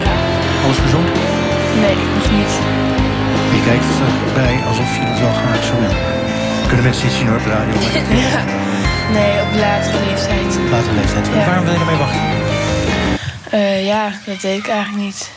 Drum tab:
RD |x-x-x-x-x-x-|x-x-x-------|------------|------------|
HH |------------|------------|x-x-x-x-x-x-|x-x-x-x-x-x-|
SD |------o-----|------oo-ooo|------o-----|------o-----|
T1 |------------|------------|------------|------------|
T2 |------------|------------|------------|------------|
FT |------------|------------|------------|------------|
BD |o---o-------|o---o-------|o-------o---|o-------o---|

RD |------------|------------|
HH |x-x-x-x-x-x-|x-x-x-------|
SD |------o-----|------o---o-|
T1 |------------|-------o----|
T2 |------------|---------o--|
FT |------------|-----------o|
BD |o-------o---|o-----------|